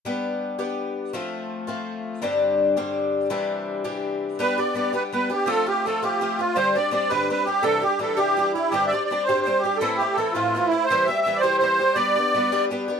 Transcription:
<<
  \new Staff \with { instrumentName = "Accordion" } { \time 6/8 \key g \mixolydian \tempo 4. = 111 r2. | r2. | r2. | r2. |
b'8 d''8 d''8 b'8 b'8 g'8 | a'8 g'8 a'8 g'4 f'8 | c''8 d''8 d''8 b'8 b'8 g'8 | a'8 g'8 a'8 g'4 e'8 |
g'16. e''32 d''8 d''8 c''8 c''8 g'8 | a'8 g'8 a'8 f'4 e'8 | c''8 e''8 e''16. d''32 c''8 c''4 | d''2 r4 | }
  \new Staff \with { instrumentName = "Twelve-string acoustic guitar" } { \time 6/8 \key g \mixolydian <g b d' g'>4. <g b d' g'>4. | <f a c' f'>4. <f a c' f'>4. | <g, d g c' d' g'>4. <g, d g c' d' g'>4. | <c e g d' g'>4. <c e g d' g'>4. |
<g b d' g'>8 <b d' g'>8 <g b d' g'>8 <g b d' g'>8 <g b d' g'>8 <b d' g'>8 | <f a c' f'>8 <a c' f'>8 <f a c' f'>8 <f a c' f'>8 <f a c' f'>8 <a c' f'>8 | <g, d g c' d' g'>8 <g c' d' g'>8 <g c' d' g'>8 <g, d g c' d' g'>8 <g c' d' g'>8 <g c' d' g'>8 | <c e g d' g'>8 <g d' g'>8 <e g d' g'>8 <c e g d' g'>8 <e g d' g'>8 <g d' g'>8 |
<g, d g c' d' g'>8 <g c' d' g'>8 <g c' d' g'>8 <g, d g c' d' g'>8 <g c' d' g'>8 <g c' d' g'>8 | <a, e a c' e'>8 <a c' e'>8 <e a c' e'>8 <a, e a c' e'>8 <e a c' e'>8 <a c' e'>8 | <c e g c' g'>8 <g c' g'>8 <e g c' g'>8 <c e g c' g'>8 <e g c' g'>8 <g c' g'>8 | <g b d' g'>8 <b d' g'>8 <g b d' g'>8 <g b d' g'>8 <g b d' g'>8 <b d' g'>8 | }
>>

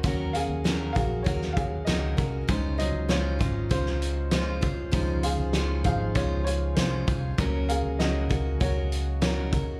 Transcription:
<<
  \new Staff \with { instrumentName = "Grand piano" } { \time 4/4 \key des \major \tempo 4 = 98 << { r8 <aes' f''>4 <aes' f''>8 <ges' des''>8 <aes' f''>8 <ges' ees''>8. r16 | r8 <ges ees''>8 <f' des''>4 <f' c''>4 <f' c''>8. r16 | r8 <aes' f''>4 <aes' f''>8 <f' des''>8 <f' des''>8 <f' c''>8. r16 | r8 <aes' f''>8 <ges' ees''>4 <ges' des''>4 <ges' des''>8. r16 | } \\ { <ges des' ges'>4. <ges des' ges'>8 r2 | <aes ees' c''>4. r2 r8 | <f ees' c''>8 r4 <f ees' c''>8 r2 | <ges bes des'>8 r2. r8 | } >> }
  \new Staff \with { instrumentName = "Steel-string acoustic guitar" } { \time 4/4 \key des \major <ees ges des' ges' bes'>8 <des' ges' bes'>8 <ees ges des' ges' bes'>8 <des' ges' bes'>8 <ges des' ges' bes'>4 <ees ges des' ges' bes'>8 <des' ges' bes'>8 | <des aes des' f' c''>8 <des' f' c''>8 <des aes des' f' c''>8 <des' f' c''>8 <aes des' f' c''>4 <des aes des' f' c''>8 <des' f' c''>8 | <des aes des' f' c''>8 <des' f' c''>8 <des aes des' f' c''>8 <des' f' c''>8 <aes des' f' c''>4 <des aes des' f' c''>8 <des' f' c''>8 | <des ges des' ges' bes'>8 <des' ges' bes'>8 <des ges des' ges' bes'>8 <des' ges' bes'>8 <ges des' ges' bes'>4 <des ges des' ges' bes'>8 <des' ges' bes'>8 | }
  \new Staff \with { instrumentName = "Fingered electric bass" } { \clef bass \time 4/4 \key des \major ees,8. ees,8. bes,,8 ees,4 des,8 c,8 | des,8. des,8. aes,,8 des,2 | des,8. des,8. aes,,8 des,4 c,8 c,8 | des,8. des,8. des,8 des,2 | }
  \new DrumStaff \with { instrumentName = "Drums" } \drummode { \time 4/4 <hh bd>8 hh8 <hh sn>8 <hh bd>8 <hh bd>16 sn16 <hh bd>8 <hh sn>8 <hh bd>8 | <hh bd>8 hh8 <hh sn>8 <hh bd>8 <hh bd>16 sn16 hh8 <hh sn>8 <hh bd>8 | <hh bd>8 hh8 <hh sn>8 <hh bd>8 <hh bd>8 hh8 <hh sn>8 <hh bd>8 | <hh bd>8 hh8 <hh sn>8 <hh bd>8 <hh bd>8 hh8 <hh sn>8 <hh bd>8 | }
>>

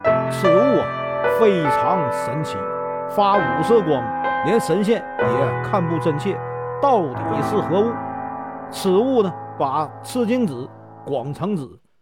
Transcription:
<<
  \new Staff \with { instrumentName = "Grand piano" } { \time 4/4 \key a \minor \tempo 4 = 62 e''8 d''4 b'8 a'2 | c''4 c''4 b'4 r4 | r1 | }
  \new Staff \with { instrumentName = "Grand piano" } { \clef bass \time 4/4 \key a \minor <f, c a>1 | <e, e c'>4. r8 <e, b, gis>8 r4. | <a,, e, e a c' g'>1 | }
>>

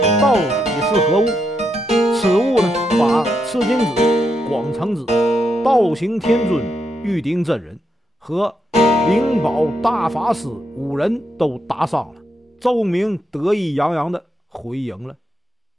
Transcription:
<<
  \new Staff \with { instrumentName = "Harpsichord" } { \time 12/8 \key ees \major \tempo 4. = 50 << { aes''16 f''16 g''16 ees''16 f''16 ees''16 g''8 f''8 ees''16 g''16 f''8 ees''8 d''16 c''16 d''16 f''16 ees''8 f''16 d''16 | d''4. ees''2. r4. | <ees, bes, g bes ees' g'>1. | } \\ { ees'2. aes'2. | r1. | r1. | } >> }
  \new Staff \with { instrumentName = "Harpsichord" } { \clef bass \time 12/8 \key ees \major aes,8 c8 d8 ees4. bes8 g8 f8 bes,8 c8 d8 | <ees bes g'>4. bes,4. ees,4. r4. | r1. | }
>>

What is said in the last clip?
到底是何物？此物呢，把赤精子、广成子、道行天尊、玉鼎真人和灵宝大法师五人都打伤了。赵公明得意洋洋的回营了。